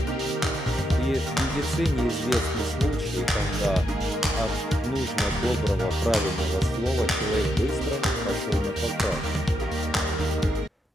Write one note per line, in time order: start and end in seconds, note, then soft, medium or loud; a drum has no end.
0.00 0.15 C2 medium
0.00 8.48 D#3 medium
0.00 0.87 A#3 medium
0.00 0.89 C4 medium
0.00 2.77 G4 medium
0.00 2.77 A#4 medium
0.07 0.40 C3 medium
0.07 0.40 C4 medium
0.07 0.40 D#4 medium
0.07 0.40 G4 medium
0.07 0.40 A#4 loud
0.07 closed hi-hat medium
0.19 0.29 C2 medium
0.19 open hi-hat loud
0.31 closed hi-hat medium
0.43 0.53 A#1 medium
0.43 0.56 C3 medium
0.43 0.56 C4 medium
0.43 0.56 D#4 medium
0.43 0.56 G4 medium
0.43 0.56 A#4 medium
0.43 kick loud
0.43 clap loud
0.43 closed hi-hat medium
0.54 closed hi-hat medium
0.54 high tom medium
0.66 0.77 A#1 medium
0.66 0.87 C4 medium
0.66 0.87 D#4 medium
0.66 0.87 G4 medium
0.66 0.87 A#4 loud
0.66 open hi-hat loud
0.66 mid tom medium
0.79 closed hi-hat medium
0.79 mid tom medium
0.90 1.10 D#2 loud
0.90 1.04 D#3 medium
0.90 2.79 G3 medium
0.90 10.68 A#3 medium
0.90 1.04 A#3 medium
0.90 1.04 D#4 medium
0.90 1.04 G4 medium
0.90 1.04 A#4 medium
0.90 kick loud
0.90 closed hi-hat loud
1.03 closed hi-hat medium
1.14 1.24 D#2 medium
1.14 open hi-hat loud
1.26 1.59 D#3 medium
1.26 1.59 A#3 medium
1.26 1.59 D#4 medium
1.26 1.59 G4 medium
1.26 1.59 A#4 medium
1.26 closed hi-hat medium
1.38 1.58 D#1 loud
1.38 kick loud
1.38 clap loud
1.38 closed hi-hat loud
1.50 closed hi-hat medium
1.50 high tom medium
1.62 1.82 D#2 medium
1.62 1.75 D#3 medium
1.62 1.75 A#3 medium
1.62 1.75 D#4 medium
1.62 1.75 G4 medium
1.62 1.75 A#4 medium
1.62 open hi-hat loud
1.73 closed hi-hat medium
1.73 high tom medium
1.86 2.06 A#1 loud
1.86 kick loud
1.86 closed hi-hat loud
1.98 2.31 D#3 medium
1.98 2.31 A#3 medium
1.98 2.30 D#4 medium
1.98 2.30 G4 medium
1.98 2.30 A#4 loud
1.98 closed hi-hat medium
2.09 2.29 D#2 medium
2.09 open hi-hat loud
2.22 closed hi-hat medium
2.33 2.53 D#2 medium
2.33 2.47 D#3 medium
2.33 2.47 A#3 medium
2.33 2.47 D#4 medium
2.33 2.47 G4 medium
2.33 2.47 A#4 medium
2.33 kick loud
2.33 clap loud
2.33 closed hi-hat loud
2.45 closed hi-hat medium
2.56 2.77 D#2 medium
2.56 2.77 G#2 medium
2.56 2.77 A#3 medium
2.56 2.77 D#4 medium
2.56 2.77 G4 medium
2.56 2.77 A#4 loud
2.56 open hi-hat loud
2.69 closed hi-hat medium
2.81 3.01 G#1 medium
2.81 2.94 G#2 medium
2.81 4.70 G#3 medium
2.81 2.94 A#3 medium
2.81 2.94 D#4 medium
2.81 2.94 G#4 medium
2.81 4.70 G#4 medium
2.81 2.94 A#4 medium
2.81 10.68 A#4 loud
2.81 kick loud
2.81 closed hi-hat loud
2.93 closed hi-hat medium
3.05 3.25 A#1 loud
3.05 open hi-hat loud
3.16 3.50 G#2 medium
3.16 3.50 A#3 medium
3.16 3.50 D#4 medium
3.16 3.50 G#4 medium
3.16 3.50 A#4 medium
3.16 closed hi-hat medium
3.29 3.49 G#1 medium
3.29 kick loud
3.29 clap loud
3.29 closed hi-hat loud
3.40 closed hi-hat medium
3.40 high tom medium
3.53 3.72 G#1 medium
3.53 3.66 G#2 medium
3.53 3.66 A#3 medium
3.53 3.66 D#4 medium
3.53 3.66 G#4 medium
3.53 3.66 A#4 medium
3.53 open hi-hat loud
3.65 closed hi-hat medium
3.65 high tom medium
3.76 3.96 G#1 loud
3.76 kick loud
3.76 closed hi-hat medium
3.88 4.21 G#2 loud
3.88 4.21 A#3 medium
3.88 4.21 D#4 medium
3.88 4.21 G#4 medium
3.88 4.21 A#4 loud
3.88 closed hi-hat medium
4.00 4.10 G#1 medium
4.00 open hi-hat loud
4.12 closed hi-hat medium
4.24 4.44 G#1 loud
4.24 4.37 G#2 medium
4.24 4.37 A#3 medium
4.24 4.37 D#4 medium
4.24 4.37 G#4 medium
4.24 4.37 A#4 medium
4.24 kick loud
4.24 clap loud
4.24 closed hi-hat medium
4.36 closed hi-hat medium
4.48 4.58 G#1 loud
4.48 4.68 D#3 medium
4.48 4.68 A#3 medium
4.48 4.68 D#4 medium
4.48 4.68 G#4 medium
4.48 4.68 A#4 loud
4.48 open hi-hat loud
4.60 closed hi-hat medium
4.71 4.91 D#2 loud
4.71 4.85 D#3 medium
4.71 6.60 G3 medium
4.71 4.85 A#3 medium
4.71 4.85 D#4 medium
4.71 10.39 G4 medium
4.71 4.85 G4 medium
4.71 4.85 A#4 medium
4.71 kick loud
4.71 closed hi-hat loud
4.84 closed hi-hat medium
4.95 5.05 D#2 medium
4.95 open hi-hat loud
5.07 5.40 D#3 medium
5.07 5.40 A#3 medium
5.07 5.40 D#4 medium
5.07 5.40 G4 medium
5.07 5.40 A#4 medium
5.07 closed hi-hat medium
5.19 5.39 D#1 loud
5.19 kick loud
5.19 clap loud
5.19 closed hi-hat loud
5.31 closed hi-hat medium
5.31 high tom medium
5.43 5.63 D#2 medium
5.43 5.56 D#3 medium
5.43 5.56 A#3 medium
5.43 5.56 D#4 medium
5.43 5.56 G4 medium
5.43 5.56 A#4 medium
5.43 open hi-hat loud
5.54 closed hi-hat medium
5.54 high tom medium
5.67 5.87 A#1 loud
5.67 kick loud
5.67 closed hi-hat loud
5.79 6.12 D#3 loud
5.79 6.12 A#3 medium
5.79 6.12 D#4 medium
5.79 6.12 G4 medium
5.79 6.12 A#4 loud
5.79 closed hi-hat medium
5.91 6.10 D#2 medium
5.91 open hi-hat loud
6.02 closed hi-hat medium
6.14 6.34 D#2 medium
6.14 6.28 D#3 medium
6.14 6.28 A#3 medium
6.14 6.28 D#4 medium
6.14 6.28 G4 medium
6.14 6.28 A#4 medium
6.14 kick loud
6.14 clap loud
6.14 closed hi-hat loud
6.26 closed hi-hat medium
6.38 6.58 D#2 medium
6.38 6.58 C3 medium
6.38 6.58 A#3 medium
6.38 6.58 D#4 medium
6.38 6.58 G4 medium
6.38 6.58 A#4 loud
6.38 open hi-hat loud
6.51 closed hi-hat medium
6.62 6.82 C2 medium
6.62 6.75 C3 medium
6.62 8.50 C4 medium
6.62 6.75 C4 medium
6.62 6.75 D#4 medium
6.62 6.75 G4 medium
6.62 6.75 A#4 medium
6.62 kick loud
6.62 closed hi-hat medium
6.74 closed hi-hat medium
6.86 7.06 D#2 loud
6.86 open hi-hat loud
6.97 7.31 C3 medium
6.97 7.31 C4 medium
6.97 7.31 D#4 medium
6.97 7.31 G4 medium
6.97 7.31 A#4 medium
6.97 closed hi-hat medium
7.09 7.29 C2 medium
7.09 kick loud
7.09 clap loud
7.09 closed hi-hat loud
7.21 closed hi-hat medium
7.21 high tom medium
7.33 7.53 C2 medium
7.33 7.47 C3 medium
7.33 7.47 C4 medium
7.33 7.47 D#4 medium
7.33 7.47 G4 medium
7.33 7.47 A#4 medium
7.33 open hi-hat loud
7.45 closed hi-hat medium
7.45 high tom medium
7.57 7.77 C2 loud
7.57 kick loud
7.57 closed hi-hat medium
7.68 8.02 C3 medium
7.68 8.02 C4 medium
7.68 8.02 D#4 medium
7.68 8.02 G4 medium
7.68 8.02 A#4 loud
7.68 closed hi-hat soft
7.81 7.91 C2 medium
7.81 open hi-hat medium
7.93 closed hi-hat medium
8.04 8.25 A#1 medium
8.04 8.18 C3 medium
8.04 8.18 C4 medium
8.04 8.18 D#4 medium
8.04 8.18 G4 medium
8.04 8.18 A#4 medium
8.04 kick loud
8.04 clap loud
8.04 closed hi-hat medium
8.16 closed hi-hat medium
8.28 8.38 A#1 loud
8.28 8.49 C4 medium
8.28 8.49 D#4 medium
8.28 8.49 G4 medium
8.28 8.49 A#4 loud
8.28 open hi-hat loud
8.41 closed hi-hat medium
8.52 8.72 D#2 loud
8.52 10.68 D#3 medium
8.52 8.66 D#3 medium
8.52 10.41 G3 medium
8.52 8.66 A#3 medium
8.52 8.66 D#4 medium
8.52 8.66 G4 medium
8.52 8.66 A#4 medium
8.52 kick loud
8.52 closed hi-hat loud
8.64 closed hi-hat medium
8.76 8.86 D#2 medium
8.76 open hi-hat loud
8.88 9.21 D#3 medium
8.88 9.21 A#3 medium
8.88 9.21 D#4 medium
8.88 9.21 G4 medium
8.88 9.21 A#4 medium
8.88 closed hi-hat medium
9.00 9.20 D#1 loud
9.00 kick loud
9.00 clap loud
9.00 closed hi-hat loud
9.12 closed hi-hat medium
9.12 high tom medium
9.24 9.44 D#2 medium
9.24 9.37 D#3 medium
9.24 9.37 A#3 medium
9.24 9.37 D#4 medium
9.24 9.37 G4 medium
9.24 9.37 A#4 medium
9.24 open hi-hat loud
9.35 closed hi-hat medium
9.35 high tom medium
9.48 9.67 A#1 loud
9.48 kick loud
9.48 closed hi-hat medium
9.60 9.92 D#3 medium
9.60 9.92 A#3 medium
9.60 9.92 D#4 medium
9.60 9.92 G4 medium
9.60 9.92 A#4 loud
9.60 closed hi-hat soft
9.71 9.91 D#2 medium
9.71 open hi-hat loud
9.83 closed hi-hat medium
9.95 10.15 D#2 medium
9.95 10.09 D#3 medium
9.95 10.09 A#3 medium
9.95 10.09 D#4 medium
9.95 10.09 G4 medium
9.95 10.09 A#4 medium
9.95 kick loud
9.95 clap loud
9.95 closed hi-hat medium
10.07 closed hi-hat medium
10.19 10.39 D#2 medium
10.19 10.39 G#2 medium
10.19 10.39 A#3 medium
10.19 10.39 D#4 medium
10.19 10.39 G4 medium
10.19 10.39 A#4 loud
10.19 open hi-hat loud
10.31 closed hi-hat medium
10.42 10.63 G#1 medium
10.42 10.56 G#2 medium
10.42 10.68 G#3 medium
10.42 10.56 A#3 medium
10.42 10.56 D#4 medium
10.42 10.56 G#4 medium
10.42 10.68 G#4 medium
10.42 10.56 A#4 medium
10.42 kick loud
10.42 closed hi-hat medium
10.55 closed hi-hat soft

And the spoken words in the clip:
И в медицине известны случаи, когда от нужно доброго, правильного слова человек быстро пошел на поправку.